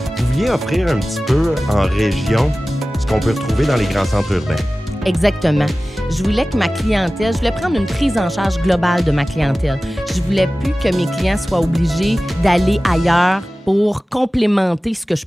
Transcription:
Already playing: A3 C#4 E4 A4 C#5
0.06 A2 E5, closed hi-hat, shaker
0.19 A1, kick, snare, clap, closed hi-hat, shaker
0.33 A1, closed hi-hat, shaker
0.47 A2, open hi-hat, shaker
0.61 A3 C#4 E4 A4 C#5, closed hi-hat, shaker
0.74 A1, kick, closed hi-hat, shaker
0.89 A1 E5, clap, closed hi-hat, shaker
1.02 A2, open hi-hat, shaker
1.16 C#5, closed hi-hat, shaker
1.29 A2 A3 C#4 E4 A4 B4, kick, snare, clap, closed hi-hat, shaker
1.44 closed hi-hat, shaker
1.57 C#2 C#3 G#3 B3 C#4 E4 G#4 B4, open hi-hat, shaker
1.71 closed hi-hat, shaker
1.84 C#5, kick, closed hi-hat, shaker
1.99 closed hi-hat, shaker
2.11 C#3, open hi-hat, shaker
2.26 C#3 E5, closed hi-hat, shaker
2.39 C#2, kick, snare, clap, closed hi-hat, shaker
2.54 C#2, closed hi-hat, shaker
2.67 C#3, open hi-hat, shaker
2.81 B3 C#4 E4 G#4 B4, closed hi-hat, shaker
2.95 C#2, kick, closed hi-hat, shaker
3.09 C#2 E5, clap, closed hi-hat, shaker
3.22 C#3, open hi-hat, shaker
3.36 C#5, closed hi-hat, shaker
3.49 C#3 B3 C#4 E4 G#4 C#5 E5, kick, snare, closed hi-hat, shaker
3.57 snare
3.64 snare, closed hi-hat, shaker
3.70 snare
3.77 G1, snare, open hi-hat, shaker
3.84 snare
3.92 snare, closed hi-hat, shaker
3.98 snare
4.04 G#1 G#3 C4 F#4 C5, kick, closed hi-hat, crash
4.19 G#1
4.32 G#2, closed hi-hat
4.46 D#5
4.59 G#1, kick, snare, clap, closed hi-hat
4.87 G#2, closed hi-hat
5.01 G#2 D#4 F#4 G#4 C5
5.15 G#1, kick, closed hi-hat
5.29 D#5
5.42 G#2, closed hi-hat
5.56 G#2 C5
5.69 E1 D#4 F#4 G#4 C5, kick, snare, clap, closed hi-hat
5.97 F1 B4, closed hi-hat
6.24 F#1 F#3 C#4 E4 F#4 A4 C#5 G#5, kick, closed hi-hat
6.39 F#1
6.52 F#2 E4 F#4 A4 C#5, closed hi-hat
6.66 E5
6.79 F#1, kick, snare, clap, closed hi-hat
7.07 F#2, closed hi-hat
7.22 F#2
7.35 F#1 E4 F#4 A4 C#5, kick, closed hi-hat
7.49 E5
7.62 F#2, closed hi-hat
7.77 F#2 C#5
7.90 G#1 E4 F#4 A4 C#5 E5, kick, snare, clap, closed hi-hat
8.17 A1 A3 C#4 E4 A4 C#5, closed hi-hat
8.45 C#5, kick, closed hi-hat
8.59 A1
8.72 A2, closed hi-hat
8.87 E5
8.99 A1, kick, snare, clap, closed hi-hat
9.27 A2, closed hi-hat
9.42 A2 C#4 E4 A4 C#5
9.55 A1, kick, closed hi-hat
9.69 E5
9.82 A2, closed hi-hat
9.97 A2 C#5
10.10 C2 C#4 E4 A4 C#5, kick, snare, clap, closed hi-hat
10.37 C#2 C#3 G#3 B3 C#4 E4 G#4 B4, closed hi-hat
10.65 C#5, kick, closed hi-hat, shaker
10.79 C#2, shaker
10.92 C#3 C#4 E4 G#4 B4, open hi-hat, shaker
11.07 E5, shaker
11.20 C#2, kick, snare, clap, closed hi-hat, shaker
11.35 shaker
11.48 C#3, open hi-hat, shaker
11.62 C#3, shaker
11.75 C#2 C#4 E4 G#4 B4, kick, closed hi-hat, shaker
11.89 E5, shaker
12.03 C#3, open hi-hat, shaker
12.17 C#3 C#5, shaker
12.30 B1 C#4 E4 G#4 B4 E5, kick, snare, clap, closed hi-hat, shaker
12.45 shaker
12.58 C2, open hi-hat, shaker
12.72 shaker
12.85 C#2 C#3 G#3 B3 C#4 D#4 E4 G#4 B4 E5, kick, crash

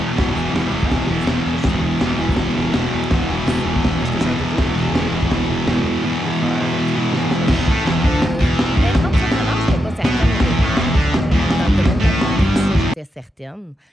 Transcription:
Already playing: E2 B2 E3
0.00 E2
0.14 E2 B2 E3
0.18 E1, kick, snare, crash
0.33 E1 B2 E3
0.51 E1 E2 B2 E3
0.56 snare, crash
0.72 E1 B2 E3
0.83 kick
0.91 E1, kick, snare, crash
1.07 E1 B2 E3
1.26 E1 E2 B2 E3, snare, crash
1.46 E2
1.64 E1 E2 B2 E3, kick, snare, crash
1.81 E1 B2 E3
2.00 E1 E2 B2 E3, snare, crash
2.19 E1 B2 E3
2.29 kick
2.37 E1, kick, snare, crash
2.54 E1 B2 E3
2.73 E1 E2 B2 E3, snare, crash
2.94 E2
3.10 E1 E2 B2 E3, kick, snare, crash
3.28 E1 B2 E3
3.46 E1 E2 B2 E3, snare, crash
3.65 E1 B2 E3
3.76 kick
3.85 E1, kick, snare, crash
4.02 E1 B2 E3
4.19 E1 E2 B2 E3, snare, crash
4.40 E2
4.58 E1 E2 B2 E3, kick, snare, crash
4.76 E1 B2 E3
4.93 E1 E2 B2 E3, snare, crash
5.12 E1 B2 E3
5.23 kick
5.31 E1, kick, snare, crash
5.48 E1 E3
5.54 B2
5.67 E1 E2 B2 E3, snare, crash
5.85 E2
6.04 E2 B2 E3
6.24 B2 E3
6.42 E2 B2 E3
6.60 B2 E3
6.96 B2 E3
7.13 E2 B2 E3, snare
7.31 snare
7.48 E1 E2 E3, kick, snare, crash
7.67 A1 A2 A3, kick
7.85 E1 E2 E3, snare, crash
8.03 D2 D3 D4, kick
8.20 E1 E2, snare, crash
8.39 E1 E2 E3, kick
8.59 snare, crash
8.77 G1 G2 G3, kick
8.95 E1 E2, kick, snare, crash
9.13 A1 A2 A3, kick
9.32 snare, crash
9.68 E1 E2, kick, snare, crash
10.03 B1 B2 B3, snare, crash
10.22 A1 A2 A3, kick
10.40 E1 E2 E3, kick, snare, crash
10.59 A1 A2 A3, kick
10.76 E1 E2 E3, snare, crash
10.95 D2 D3 D4, kick
11.13 E1 E2, snare, crash
11.32 E1 E2 E3, kick
11.51 snare, crash
11.65 G1 G2 G3, kick
11.84 E1 E2, kick, snare, crash
12.00 A1 A2 A3, kick
12.21 snare, crash
12.36 G1 G2 G3, kick
12.56 snare, crash
12.72 E1 E2 E3, kick

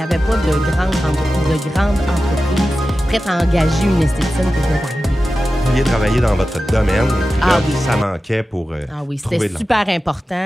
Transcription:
Already playing: C3 G3 A#3 D#4
0.02 A#4 G6
0.11 C2 D#4 G4 A#4 C5 G5, kick, closed hi-hat
0.22 G4
0.32 D#4 F6, closed hi-hat
0.43 C2 D#4 G4 A#4 C5 C6
0.52 C5 D#6, closed hi-hat
0.63 D#5 G6
0.73 C2 D#4 G4 A#4 C5 F5, kick, closed hi-hat
0.84 A#4
0.93 C2 D#4 G4 A#4 C5 A#5, snare, closed hi-hat
1.04 G4
1.14 D#4, closed hi-hat
1.25 C2 D#4 G4 A#4 C5 C6
1.34 C5, closed hi-hat
1.45 C2 D#4 G4 A#4 C5 D#5 C6
1.55 C5, closed hi-hat, open hi-hat
1.62 closed hi-hat
1.66 A#4
1.75 C#2 G#3 C#4 F4 G#4 C5 F5, kick, closed hi-hat
1.86 G#4
1.96 F4, closed hi-hat
2.07 C#2 C#4 F4 G#4 C5 A#5
2.17 C#5, closed hi-hat
2.28 F5
2.37 C#2 C#4 F4 G#4 C5 C#5 D#5, closed hi-hat
2.48 C5
2.58 C#2 C#4 F4 G#4 C5 G#5, snare, closed hi-hat
2.69 G#4
2.78 F4 D#6, closed hi-hat
2.89 F4 D#6, kick
2.99 C#2 C#4 F4 G#4 C5 C#5 G#5, closed hi-hat
3.10 F5
3.19 C#5, closed hi-hat, open hi-hat
3.26 C5, closed hi-hat
3.30 G#6
3.40 A#1 C#4 F4 G#4 A#4 F5, kick, closed hi-hat
3.51 G#4
3.60 F4 F6, closed hi-hat
3.71 A#1 C#4 F4 G#4 A#4 G#5
3.81 C#5, closed hi-hat
3.92 F5
4.02 A#1 C#4 F4 G#4 A#4 C#5 D#5 A#6, kick, closed hi-hat
4.12 A#4
4.22 A#1 C#4 F4 G#4 A#4 G5, snare, closed hi-hat
4.33 G#4
4.43 F4, closed hi-hat
4.54 F4 A#6
4.63 A#1 C#4 F4 G#4 A#4 C#5 G5, closed hi-hat
4.74 F5 A#6
4.84 D#4 C5, closed hi-hat, open hi-hat
4.91 closed hi-hat
4.95 G#4
5.04 F1 D#4 F4 G#4 C5 F5, kick, closed hi-hat
5.15 F4
5.25 D#4, closed hi-hat
5.36 F1 D#4 F4 G#4 C5 G#5
5.45 C5, closed hi-hat
5.56 D#5
5.66 F1 D#4 F4 G#4 C5 D#5, closed hi-hat
5.77 G#4
5.86 F1 D#4 F4 G#4 C5 G5, snare, closed hi-hat
5.97 F4
6.07 D#4 D#6, closed hi-hat
6.18 D#4 D#6, kick
6.27 F1 D#4 F4 G#4 C5 G5, closed hi-hat
6.38 D#5
6.48 C3 G3 A#3 C5, closed hi-hat, open hi-hat
6.55 closed hi-hat
6.59 A#4 G6
6.69 C2 D#4 G4 A#4 C5 G5, kick, closed hi-hat, noise sweep
6.80 G4
6.89 D#4 F6, closed hi-hat
7.00 C2 D#4 G4 A#4 C5 C6
7.10 C5 D#6, closed hi-hat
7.21 D#5 G6
7.30 C2 G4 A#4 C5 F5, kick, closed hi-hat
7.41 A#4
7.51 C2 D#4 G4 A#4 C5 A#5, snare, closed hi-hat
7.62 G4
7.71 D#4, closed hi-hat
7.82 D#4
7.92 C2 D#4 G4 A#4 C5 A#5, closed hi-hat

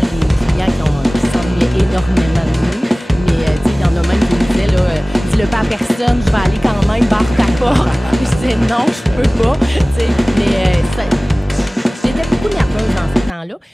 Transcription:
0.03 snare, open hi-hat
0.12 E1
0.21 kick, ride
0.30 kick, ride
0.41 snare
0.49 kick, ride
0.59 ride
0.68 F#1, snare, open hi-hat
0.86 kick, ride
1.05 snare, ride
1.14 snare, ride
1.23 G1, snare, ride
1.33 snare, ride
1.42 B1, ride
1.61 snare, ride
1.71 ride
1.79 B1, kick, ride
1.90 snare
1.98 ride
2.17 snare, ride
2.26 snare
2.35 kick, ride
2.45 snare
2.54 ride
2.63 snare
2.72 ride
2.83 snare
2.91 snare, ride
3.00 ride
3.10 F#1, kick, ride
3.28 kick, ride
3.38 snare
3.47 kick, ride
3.56 ride
3.65 C#2, snare, open hi-hat
3.85 kick, ride
4.04 ride
4.12 snare
4.21 F#1, snare, ride
4.31 snare, ride
4.40 snare, ride
4.49 snare, ride
4.54 snare, ride
4.59 B1, ride
4.69 kick, ride
4.77 G1, kick, ride
4.88 snare
4.96 ride
5.15 snare, ride
5.24 snare
5.33 kick, ride
5.43 snare
5.52 ride
5.62 snare
5.71 ride
5.81 snare
5.90 snare, ride
6.00 ride
6.08 E1, kick, ride
6.27 kick, ride
6.37 snare
6.45 kick, ride
6.55 ride
6.64 F#1, snare, open hi-hat
6.82 kick, ride
7.01 snare, ride
7.10 snare, ride
7.20 B1, snare, ride
7.30 snare
7.39 snare, ride
7.43 snare, ride
7.48 snare, ride
7.57 G1, ride
7.76 B1, kick, ride
7.86 snare
7.94 ride
8.13 snare, ride
8.23 snare
8.32 kick, ride
8.42 snare
8.50 ride
8.61 snare
8.68 ride
8.78 snare
8.87 snare, ride
8.98 ride
9.06 F#1, kick, ride
9.24 kick, ride
9.35 snare
9.43 kick, ride
9.54 ride
9.61 C#2, snare, open hi-hat
9.80 kick, ride
9.99 ride
10.09 snare
10.18 F#1, snare, ride
10.28 snare, ride
10.37 snare, ride
10.46 snare, ride
10.50 snare, ride
10.55 B1, ride
10.65 kick, ride
10.74 G1, kick, ride
10.83 snare
10.93 ride
11.11 snare, ride
11.22 snare
11.30 kick, ride
11.50 ride
11.58 snare
11.67 ride
11.77 snare
11.85 snare, ride
11.95 ride
12.04 E1, snare, ride
12.15 snare
12.23 ride
12.32 snare, ride
12.41 snare
12.51 ride
12.60 F#1, kick, ride
12.69 snare
12.79 ride
12.89 snare
12.97 ride
13.16 G1, snare, ride
13.27 snare

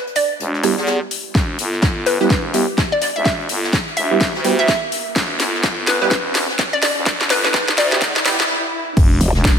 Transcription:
0.07 closed hi-hat
0.15 D5, closed hi-hat, open hi-hat
0.40 E1, closed hi-hat
0.54 snare
0.63 G3 B3 E4 G4, cross-stick, closed hi-hat, open hi-hat
0.78 E2, snare
0.86 snare, closed hi-hat
1.11 closed hi-hat, open hi-hat
1.35 E1, kick, snare, closed hi-hat, riser
1.59 G1, closed hi-hat, open hi-hat
1.73 snare
1.82 G1, kick, snare, closed hi-hat
2.06 B4, closed hi-hat, open hi-hat
2.21 E1 G3 B3 E4 G4 B4, snare
2.30 kick, snare, closed hi-hat
2.54 G3 B3 E4 G4, closed hi-hat, open hi-hat
2.77 kick, snare, closed hi-hat
2.92 D5
3.02 D5, snare, closed hi-hat, open hi-hat
3.16 E1 E5
3.25 E5, kick, snare, closed hi-hat
3.40 closed hi-hat
3.49 G1, closed hi-hat, open hi-hat
3.64 snare
3.72 kick, snare, closed hi-hat
3.88 closed hi-hat
3.97 E1 E5, closed hi-hat, open hi-hat
4.11 G3 B3 E4 G4
4.20 kick, snare, closed hi-hat
4.35 D2, snare
4.44 G3 B3 E4 G4, closed hi-hat, open hi-hat
4.59 E5, snare
4.68 kick, snare, closed hi-hat
4.92 closed hi-hat, open hi-hat
5.16 E1, kick, snare, closed hi-hat
5.40 G1, snare, closed hi-hat, open hi-hat
5.55 snare
5.63 G1, kick, snare, closed hi-hat
5.87 B4, snare, closed hi-hat, open hi-hat
6.02 E1 G3 B3 E4 G4 B4, snare
6.11 kick, snare, closed hi-hat
6.34 snare, closed hi-hat, open hi-hat
6.49 snare
6.59 kick, snare, closed hi-hat
6.73 D5
6.82 D5, snare, closed hi-hat, open hi-hat
6.97 E1
7.06 kick, snare, closed hi-hat
7.21 snare, closed hi-hat
7.30 G1 B4, snare, closed hi-hat, open hi-hat
7.44 B4, snare
7.54 F#1, kick, snare, closed hi-hat
7.68 snare
7.77 D2 D5, snare, closed hi-hat, open hi-hat
7.92 G3 B3 E4 G4, snare
8.02 E2, kick, snare, closed hi-hat, swell
8.16 snare
8.25 G3 B3 E4 G4, snare, closed hi-hat, open hi-hat
8.40 snare
8.97 E1, kick, closed hi-hat, crash, sub drop
9.21 E1, closed hi-hat, open hi-hat
9.35 E1, snare
9.45 kick, cross-stick, snare, closed hi-hat

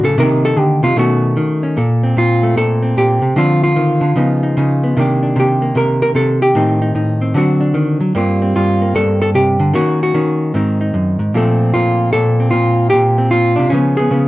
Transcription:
Already playing: A2 F#3 B3
0.03 C#3 A4
0.18 C3 D#3 A#3 D#4 A#4
0.45 A4
0.56 D3 G4
0.83 C3 F4
0.96 B2 D#3 A3 C#4 F#4
1.37 D#3
1.63 C#4
1.77 A#2 A4
2.03 C4
2.17 A#2 F4
2.43 A3
2.57 A#2 A4
2.83 C4
2.97 A#2 G4
3.22 C3
3.36 D3 F3 C4 D4 F4
3.63 F4
3.76 D#3
4.01 D3
4.16 C#3 F3 B3 D#4
4.43 D#4
4.57 C#3 D#4
4.84 B3
4.97 C3 D#3 A#3 D4 G4
5.23 D4
5.36 C3 G4
5.62 A#3
5.75 C3 A#4
6.02 A#4
6.15 C3 A4
6.42 G4
6.55 A2 D#3 C4 D#4
6.82 D#4
6.95 A2 D#4
7.22 C4
7.34 D3 F#3 C4 D4 F#4
7.61 D4
7.74 D#3
8.01 F#3
8.15 G2 G3 A#3 C4 F4
8.42 C4
8.56 G2 F4
8.82 A#3
8.95 G2 A4
9.22 A4
9.35 C3 G4
9.59 D3
9.74 D#3 A#3 C#4 F#4
10.03 F#4
10.14 D#3 C#4
10.54 G#2 D#3 C4 D#4
10.81 D#4
10.94 F#2
11.19 G#2
11.34 A#2 F3 A3 C4 A4
11.74 A#2 F4
12.13 A#2 A4
12.40 C4
12.51 A#2 F4
12.90 A#2 G4
13.18 C4
13.31 A#2 F4
13.56 C3 D4
13.70 C#3 F3 B3 C#4
13.97 B3 G#4
14.11 C#3 B3

